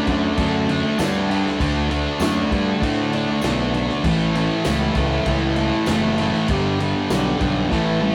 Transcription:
0.07 0.29 F#2 medium
0.07 0.36 D3 medium
0.07 0.38 A3 medium
0.07 0.39 D4 loud
0.07 kick medium
0.07 crash medium
0.37 0.81 F#2 loud
0.37 0.68 D3 medium
0.37 0.69 A3 loud
0.37 0.69 D4 loud
0.37 kick medium
0.37 crash medium
0.69 0.98 D3 medium
0.69 0.99 A3 loud
0.69 0.99 D4 loud
0.69 crash medium
0.99 1.42 G2 loud
0.99 1.28 D3 medium
0.99 1.30 A3 medium
0.99 1.29 D4 medium
0.99 snare loud
0.99 tambourine loud
0.99 crash medium
1.29 1.58 D3 medium
1.29 1.60 A3 loud
1.29 1.60 D4 medium
1.29 crash medium
1.46 snare soft
1.59 2.04 D2 medium
1.59 1.88 D3 loud
1.59 1.90 A3 loud
1.59 1.90 D4 loud
1.59 kick loud
1.59 crash medium
1.89 2.19 D3 medium
1.89 2.21 A3 medium
1.89 2.21 D4 medium
1.89 crash medium
2.20 2.42 F#2 medium
2.20 2.50 D3 medium
2.20 2.52 A3 loud
2.20 2.53 D4 loud
2.20 snare loud
2.20 tambourine loud
2.20 crash medium
2.51 2.73 G2 loud
2.51 2.81 D3 medium
2.51 2.82 A3 medium
2.51 2.83 D4 medium
2.51 kick medium
2.51 crash medium
2.82 3.25 A2 loud
2.82 3.12 D3 loud
2.82 3.13 A3 loud
2.82 3.14 D4 loud
2.82 kick medium
2.82 crash medium
3.13 3.41 D3 medium
3.13 3.42 A3 loud
3.13 3.44 D4 loud
3.13 crash medium
3.42 3.87 B1 loud
3.42 3.73 D3 medium
3.42 3.74 A3 medium
3.42 3.75 D4 loud
3.42 snare loud
3.42 tambourine loud
3.42 crash medium
3.74 4.03 D3 medium
3.74 4.03 A3 medium
3.74 4.04 D4 medium
3.74 crash medium
3.89 snare soft
4.04 4.48 A1 loud
4.04 4.34 A2 medium
4.04 4.35 E3 loud
4.04 4.35 A3 loud
4.04 kick loud
4.04 crash medium
4.35 4.64 A2 medium
4.35 4.65 E3 loud
4.35 4.65 A3 loud
4.35 crash medium
4.65 4.87 C#2 medium
4.65 4.95 A2 medium
4.65 4.96 E3 medium
4.65 4.97 A3 medium
4.65 snare loud
4.65 tambourine loud
4.65 crash loud
4.95 5.17 C#2 medium
4.95 5.26 A2 medium
4.95 5.27 E3 medium
4.95 5.28 A3 medium
4.95 kick medium
4.95 crash medium
5.26 5.70 C#2 loud
5.26 5.57 A2 medium
5.26 5.58 E3 loud
5.26 5.59 A3 loud
5.26 kick medium
5.26 crash medium
5.56 5.87 A2 loud
5.56 5.88 E3 loud
5.56 crash medium
5.60 5.89 A3 loud
5.86 6.31 F#1 loud
5.86 6.18 A2 medium
5.86 6.20 E3 loud
5.86 6.20 A3 loud
5.86 snare loud
5.86 tambourine loud
5.86 crash medium
6.18 6.47 A2 medium
6.18 6.48 E3 loud
6.18 6.49 A3 loud
6.18 crash medium
6.34 snare soft
6.48 6.92 G1 loud
6.48 6.78 G2 loud
6.48 6.80 D3 medium
6.48 6.81 G3 loud
6.48 kick loud
6.48 crash medium
6.79 7.09 G2 medium
6.79 7.10 D3 loud
6.79 7.12 G3 medium
6.79 crash medium
7.10 7.32 B1 medium
7.10 7.38 G2 medium
7.10 7.40 D3 medium
7.10 7.40 G3 medium
7.10 snare loud
7.10 tambourine loud
7.10 crash medium
7.39 7.62 B1 medium
7.39 7.69 G2 medium
7.39 7.70 D3 medium
7.39 7.70 G3 loud
7.39 kick loud
7.39 crash medium
7.71 8.14 A1 loud
7.71 8.00 A2 loud
7.71 8.01 E3 loud
7.71 8.02 A3 loud
7.71 kick medium
7.71 snare medium
8.01 8.14 A2 medium
8.01 8.14 E3 loud
8.01 8.14 A3 loud
8.01 high tom medium

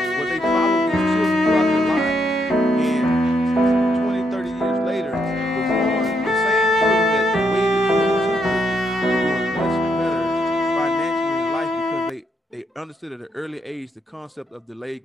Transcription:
0.00 0.95 B2 soft
0.00 0.43 G3 soft
0.00 0.43 B3 soft
0.00 0.44 E4 soft
0.00 0.41 F#4 medium
0.41 0.90 G3 soft
0.41 0.90 B3 soft
0.41 0.92 E4 medium
0.41 0.90 E4 soft
0.92 1.43 F#2 soft
0.92 1.99 D#4 medium
1.45 2.46 F#3 soft
1.45 2.46 A3 soft
1.45 2.46 D#4 soft
1.97 2.53 C#4 medium
2.50 2.99 F#3 soft
2.50 2.99 A3 soft
2.50 4.59 B3 medium
2.50 2.99 D#4 soft
3.03 3.54 E2 soft
3.56 4.55 G3 soft
3.56 4.55 B3 soft
3.56 4.56 E4 soft
4.60 5.09 G3 soft
4.60 5.09 B3 soft
4.60 5.09 E4 soft
5.13 5.67 A1 soft
5.13 6.28 C4 medium
5.69 6.77 E3 soft
5.69 6.77 A3 soft
5.69 6.78 E4 soft
6.27 7.35 A4 medium
6.81 7.30 E3 soft
6.81 7.31 A3 soft
6.81 7.31 E4 soft
7.34 7.87 B1 soft
7.34 8.45 G4 medium
7.89 8.40 E3 soft
7.89 8.40 G3 soft
7.89 8.40 E4 soft
8.43 8.99 B1 soft
8.43 9.61 F#4 soft
9.02 9.56 F#3 soft
9.02 9.56 B3 soft
9.02 9.56 D#4 soft
9.55 12.10 E2 soft
9.55 12.10 G3 soft
9.55 12.10 B3 soft
9.59 12.10 E4 soft
9.59 12.10 E4 medium

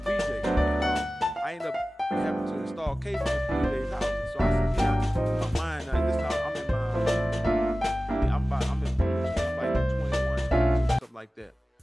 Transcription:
0.00 0.54 G1 medium
0.06 0.45 D5 loud
0.19 snare medium
0.19 hi-hat pedal medium
0.43 0.93 F#3 medium
0.43 0.94 A3 medium
0.43 0.93 B3 medium
0.43 0.94 D4 medium
0.43 0.58 C5 medium
0.43 snare soft
0.57 1.30 D2 medium
0.57 0.83 D5 medium
0.57 brush sweep soft
0.57 kick soft
0.82 1.21 F#5 loud
0.95 snare medium
0.95 hi-hat pedal medium
1.21 1.27 A5 medium
1.21 snare soft
1.36 1.41 F5 medium
1.60 1.73 E5 medium
1.74 1.80 F5 medium
1.99 2.71 G5 medium
2.11 2.69 G2 medium
2.11 2.69 F3 medium
2.11 2.69 A3 medium
2.11 2.69 B3 medium
2.11 2.69 D4 medium
2.86 3.46 C2 medium
2.86 brush sweep soft
2.86 kick soft
3.14 3.17 E5 medium
3.21 3.25 C#5 medium
3.25 3.65 D5 medium
3.25 snare medium
3.25 hi-hat pedal medium
3.49 3.62 C#2 medium
3.49 3.62 E3 medium
3.49 3.62 G3 medium
3.49 3.62 B3 medium
3.49 3.63 D4 medium
3.63 4.23 G1 medium
3.63 3.99 C5 medium
3.63 brush sweep medium
3.63 kick soft
4.01 4.41 D5 medium
4.01 snare medium
4.01 hi-hat pedal medium
4.26 muted upright bass stroke soft
4.39 4.75 E1 medium
4.39 4.62 F#3 medium
4.39 4.62 G3 medium
4.39 4.63 A#3 medium
4.39 4.63 D4 medium
4.39 4.76 E5 medium
4.39 brush sweep soft
4.39 kick soft
4.76 5.13 G#1 medium
4.76 5.00 F#3 medium
4.76 5.01 G3 medium
4.76 5.01 A#3 medium
4.76 5.01 D4 medium
4.76 5.76 G5 medium
4.76 snare medium
4.76 hi-hat pedal soft
5.02 snare soft
5.15 5.51 A1 medium
5.15 5.38 F3 medium
5.15 5.39 G3 medium
5.15 5.39 C4 medium
5.15 5.39 D#4 medium
5.15 brush sweep soft
5.15 kick soft
5.41 snare soft
5.53 5.89 D#2 medium
5.53 snare medium
5.53 hi-hat pedal medium
5.80 snare soft
5.92 6.65 D2 medium
5.92 6.15 F3 medium
5.92 6.16 A3 medium
5.92 6.16 C4 medium
5.92 6.16 E4 medium
5.92 brush sweep soft
5.92 kick soft
6.19 6.31 E5 medium
6.30 6.67 D5 medium
6.30 snare medium
6.30 hi-hat pedal medium
6.55 snare soft
6.69 7.42 A1 medium
6.69 7.05 C5 medium
6.69 brush sweep medium
6.69 kick soft
6.94 7.43 F3 medium
6.94 7.43 A3 medium
6.94 7.44 C4 medium
6.94 7.44 E4 medium
7.06 7.46 D5 medium
7.06 snare medium
7.06 hi-hat pedal medium
7.32 snare soft
7.45 8.18 G1 medium
7.45 7.68 A3 medium
7.45 7.68 A#3 medium
7.45 7.68 D4 medium
7.45 7.69 F4 medium
7.45 7.85 E5 medium
7.45 brush sweep soft
7.45 kick soft
7.81 8.80 G5 medium
7.81 snare medium
7.81 hi-hat pedal medium
8.08 8.21 G3 medium
8.08 8.21 A#3 medium
8.08 8.21 D4 medium
8.08 8.22 E4 medium
8.22 8.95 C2 medium
8.22 brush sweep soft
8.22 kick soft
8.60 snare medium
8.60 hi-hat pedal medium
8.85 snare soft
8.99 9.34 F2 medium
8.99 9.21 G3 medium
8.99 9.22 A3 medium
8.99 9.22 C4 medium
8.99 9.22 E4 medium
8.99 brush sweep medium
8.99 kick soft
9.24 9.38 E5 medium
9.36 9.72 E2 medium
9.36 9.77 D5 medium
9.36 snare medium
9.36 hi-hat pedal medium
9.61 9.73 G3 medium
9.61 9.74 A3 medium
9.61 9.74 C4 medium
9.61 9.75 E4 medium
9.75 10.47 C2 medium
9.75 10.11 C5 medium
9.75 brush sweep soft
9.75 kick soft
10.12 10.52 D5 medium
10.12 snare medium
10.12 hi-hat pedal medium
10.37 snare soft
10.51 10.87 B1 medium
10.51 10.74 A3 medium
10.51 10.74 C#4 medium
10.51 10.74 D4 medium
10.51 10.74 F4 medium
10.51 10.87 E5 medium
10.51 brush sweep soft
10.51 kick soft
10.89 10.99 B2 medium
10.89 10.99 G5 medium
10.89 snare medium
10.89 hi-hat pedal soft

